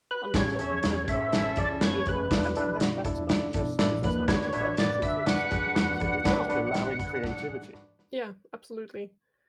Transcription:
0.11 tonewheel organ B4
0.34 upright bass A1, reed electric piano C#4 G#4 A4, tonewheel organ C#5, kick, snare, closed hi-hat, muted conga, low conga
0.47 snare
0.58 upright bass E2, reed electric piano C#4 G#4 A4, horn section A4 C#5 E5, closed hi-hat
0.72 high conga
0.83 upright bass E2, horn section C#4 A4 C#5, reed electric piano C#4 G#4 A4, snare, closed hi-hat
0.96 muted conga
1.08 upright bass A2, reed electric piano C#4 G#4 A4, horn section C#4 A4 C#5, tonewheel organ E5, kick, closed hi-hat
1.32 upright bass A1, reed electric piano C#4 G#4 A4, horn section C#4 E4 A4, snare, closed hi-hat, low conga
1.56 upright bass C#2, reed electric piano C#4 G#4 A4, tonewheel organ D5, kick, closed hi-hat, high conga
1.81 upright bass F#1, reed electric piano C#4 G#4 B4, tonewheel organ C#5, snare, closed hi-hat
1.95 high conga
2.06 upright bass F1, reed electric piano C#4 G#4 A4, tonewheel organ B4, kick, closed hi-hat, high conga
2.31 upright bass E1, reed electric piano D4 E4 A4, kick, snare, closed hi-hat, muted conga, low conga
2.43 snare, closed hi-hat
2.55 upright bass B1, reed electric piano D4 E4 A4, closed hi-hat
2.68 high conga
2.80 upright bass B1, reed electric piano D4 E4 F#4, snare, closed hi-hat
3.04 upright bass E2, reed electric piano D4 E4 A4, kick, closed hi-hat
3.29 upright bass C#2, reed electric piano D4 E4 A4, snare, closed hi-hat, low conga
3.42 muted conga
3.53 upright bass B1, reed electric piano D4 E4 A4, kick, closed hi-hat, high conga
3.78 upright bass A1, reed electric piano D4 E4 A4, snare, closed hi-hat, muted conga
3.92 muted conga, high conga
4.03 upright bass D#2, reed electric piano D4 E4 A4, tonewheel organ B4, kick, closed hi-hat, high conga
4.28 upright bass D2, reed electric piano D4 F#4 B4, tonewheel organ C#5, kick, snare, closed hi-hat, low conga
4.41 snare, muted conga
4.53 upright bass A1, reed electric piano D4 F#4 B4, horn section A4 C#5 E5, closed hi-hat
4.66 high conga
4.77 upright bass A1, reed electric piano D4 F#4 B4, horn section A4 B4 D5, tonewheel organ D5, snare, closed hi-hat
4.90 muted conga
5.01 upright bass D3, reed electric piano D4 F#4 B4, horn section A4 B4 D5, tonewheel organ E5, kick, closed hi-hat
5.26 horn section D4 F#4 B4, reed electric piano D4 F#4 D5, tonewheel organ F#5, snare, closed hi-hat, muted conga, low conga
5.51 upright bass D2, reed electric piano D4 F#4 G#4, kick, closed hi-hat, high conga
5.64 upright bass F#2
5.75 upright bass E2, reed electric piano D4 F#4 B4, snare, closed hi-hat
5.90 muted conga, high conga
6.00 upright bass D#2, reed electric piano D4 F#4 B4, kick, closed hi-hat, high conga
6.25 upright bass D2, reed electric piano D4 F#4 B4, kick, snare, closed hi-hat, muted conga, low conga
6.38 muted conga
6.49 upright bass A1, reed electric piano D4 F#4 B4, closed hi-hat
6.64 high conga
6.74 upright bass A1, reed electric piano D4 F#4 B4, snare, closed hi-hat
6.88 muted conga
6.99 upright bass D3, reed electric piano D4 F#4 B4, kick, closed hi-hat
7.23 upright bass B2, reed electric piano D4 F#4 A4, kick, snare, low conga
7.37 snare, muted conga
7.48 upright bass A2, reed electric piano D4 F#4 G#4, high conga
7.62 snare
7.73 upright bass G#2, reed electric piano D4 F#4 B4, snare
7.87 high conga
7.99 reed electric piano D4 F#4 B4, snare, high conga
8.11 snare

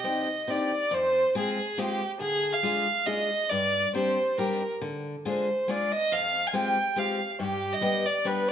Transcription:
Already playing: fiddle D#5
0.04 steel-string acoustic guitar C4 D4 D#4 G4
0.48 steel-string acoustic guitar C4 D4 D#4 G4, fiddle D5
0.91 steel-string acoustic guitar F2, fiddle C5
1.35 steel-string acoustic guitar G#3 C4 F4 G#4, fiddle G#4
1.78 steel-string acoustic guitar G#3 C4 F4 G#4, fiddle G4
2.20 steel-string acoustic guitar D3, fiddle G#4
2.53 fiddle F5
2.63 steel-string acoustic guitar G#3 D4 F4 G#4
3.06 steel-string acoustic guitar G#3 D4 F4 G#4, fiddle D#5
3.49 steel-string acoustic guitar G2, fiddle D5
3.94 steel-string acoustic guitar G3 C4 D4 G4, fiddle C5
4.38 steel-string acoustic guitar G3 C4 D4 G4, fiddle A#4
4.81 steel-string acoustic guitar D3
5.25 steel-string acoustic guitar G#3 D4 F4 G#4, fiddle C5
5.68 steel-string acoustic guitar G#3 D4 F4 G#4, fiddle D5
5.92 fiddle D#5
6.12 steel-string acoustic guitar F2, fiddle F5
6.47 fiddle G#5
6.53 steel-string acoustic guitar G#3 C4 F4 G4, fiddle G5
6.96 steel-string acoustic guitar G#3 C4 F4 G4, fiddle F5
7.40 steel-string acoustic guitar G2, fiddle G4
7.73 fiddle D#5
7.81 steel-string acoustic guitar G3 B3 D4 G4
8.05 fiddle D5
8.25 steel-string acoustic guitar G3 B3 D4 G4, fiddle B4
8.48 fiddle D5

